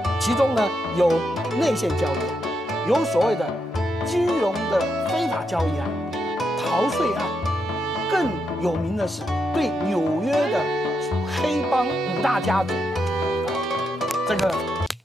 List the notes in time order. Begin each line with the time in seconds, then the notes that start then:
0.04 A2 A4 D5, darbuka dum
0.18 darbuka tek
0.31 A3 C#4 E4, darbuka tek
0.45 darbuka tek
0.57 A3 C#4 E4 A4 C#5, darbuka tek
0.71 darbuka tek
0.84 E2, darbuka tek
1.09 A3 C#4 E4 G4 B4, darbuka tek
1.24 darbuka tek
1.36 A2 E4 A4, darbuka tek
1.44 G4 B4
1.49 F#4 A4
1.63 A3 C#4 E4, darbuka tek
1.76 darbuka tek
1.88 D3 F#4 A4, darbuka dum
1.98 A4
2.03 A4, darbuka tek
2.14 A3 D4 F#4 A4, darbuka tek
2.20 A4
2.29 A4
2.42 A3 D4 F#4 A4 C#5, darbuka tek
2.56 darbuka tek
2.67 A2 A4 D5, darbuka tek
2.93 A3 D4 F#4 C#5 E5, darbuka tek
3.21 D3 D5 F#5, darbuka tek
3.48 A3 D4 F#4, darbuka tek
3.61 darbuka tek
3.73 A2 E4 A4, darbuka dum
3.87 darbuka tek
4.01 A3 C#4 E4, darbuka tek
4.27 A3 C#4 E4 A4 C#5, darbuka tek
4.41 darbuka tek
4.53 E2 A4 D5, darbuka tek
4.79 A3 C#4 E4 C#5 E5, darbuka tek
5.06 A2 C#5 F#5, darbuka tek
5.32 A3 C#4 E4, darbuka tek
5.46 darbuka tek
5.58 E2 D4 F#4, darbuka dum
5.72 darbuka tek
5.85 G#3 D4 E4, darbuka tek
6.12 G#3 D4 E4 F#4 A4
6.25 darbuka tek
6.37 B2 G#4 B4, darbuka tek
6.64 G#3 D4 E4 A4 C#5, darbuka tek
6.90 E2 B4 D5, darbuka tek
7.16 G#3 D4 E4 A4, darbuka tek
7.20 C#5
7.29 darbuka tek
7.42 A2 A4 D5, darbuka dum
7.56 darbuka tek
7.69 C#3 A3 E4, darbuka tek
7.95 C#3 A3 E4, darbuka tek
8.09 darbuka tek
8.22 E2, darbuka tek
8.35 darbuka tek
8.48 A3 C#4 E4, darbuka tek
8.61 darbuka tek
8.75 A2, darbuka tek, darbuka dum
8.88 darbuka tek
9.01 A3 C#4 E4, darbuka tek
9.14 darbuka tek
9.21 E4 G4
9.26 D3 D4 F#4, darbuka dum
9.54 A3 D4 F#4, darbuka tek
9.80 A3 D4 F#4, darbuka tek
9.94 darbuka tek
10.06 A2, darbuka tek
10.20 darbuka tek
10.32 A3 D4 F#4 A4, darbuka tek
10.59 D3, darbuka tek
10.73 darbuka tek
10.84 A3 D4 F#4, darbuka tek
10.99 darbuka tek
11.11 F#2, darbuka dum
11.37 A3 C#4 F#4 B4, darbuka tek
11.63 A3 C#4 F#4, darbuka tek
11.77 darbuka tek
11.90 C#3, darbuka tek
12.03 darbuka tek
12.16 A3 C#4 F#4, darbuka tek
12.43 F#2, darbuka tek
12.56 darbuka tek
12.68 A3 C#4 F#4 A4, darbuka tek
12.82 darbuka tek
12.94 E2 G4 B4, darbuka dum
13.22 B3 E4 G4, darbuka tek
13.47 B3 E4 G4 C#5, darbuka tek
13.55 C#5
13.62 C#5, darbuka tek
13.71 C#5
13.75 B2 C#5, darbuka tek
13.86 C#5, darbuka tek
14.00 B3 E4 G4 B4 D5, darbuka tek
14.08 A4 C#5
14.13 B4 D5
14.27 E2, darbuka tek
14.40 darbuka tek
14.52 B3 E4 G4 A4 C#5, darbuka tek
14.60 C#5
14.67 C#5, darbuka tek
14.76 A2 C#5
14.80 C#5, darbuka dum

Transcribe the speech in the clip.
其中呢有内线交易案，有所谓的金融的非法交易案啊，逃税案，更有名的是对纽约的黑帮五大家族啊，这个